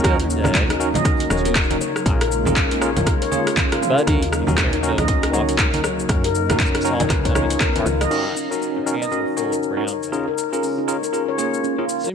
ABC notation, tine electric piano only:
X:1
M:4/4
L:1/16
Q:"Swing 16ths" 1/4=119
K:Ebm
V:1 name="Tine electric piano"
[DEGB] z2 [DEGB]3 [DEGB] z [DEGB]2 [DEGd]3 [DEGB] z2 | [DFAB] z2 [DFAB]3 [DFAB] z [DFAB]2 [DFAd]3 [DFAB] z2 | [DEGB] z2 [DEGB]3 [DEGB] z [DEGB]2 [DEGd]3 [DEGB] z2 | [DEGB] z2 [DEGB]3 [DEGB] z [DEFc]2 [DEFd]3 [DEFc] z2 |
[DEGB] z2 [DEGB]3 [DEGB] z [DEGB]2 [DEGd]3 [DEGB] z2 | [DFAB] z2 [DFAB]3 [DFAB] z [DFAB]2 [DFAd]3 [DFAB] z2 |]